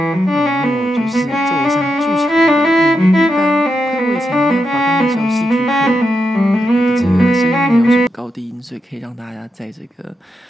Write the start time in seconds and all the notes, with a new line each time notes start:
Already playing: E3
0.13 F#3
0.29 D4
0.46 C#4
0.63 B3
0.96 A3
1.14 B3
1.30 C#4
1.64 D4
1.81 C#4
1.98 D4
2.30 E4
2.48 D4
2.65 E4
2.97 F#3
3.15 E4
3.31 D4
3.66 C4
3.98 B3
4.15 C4
4.32 D4
4.50 B3
4.66 C#4
5.00 B3
5.16 A3
5.50 B3
5.68 C#4
5.86 B3
6.01 A3
6.35 G3
6.53 A3
6.70 B3
7.02 F#2
7.19 B3
7.54 C#4
7.69 A#3
7.86 B3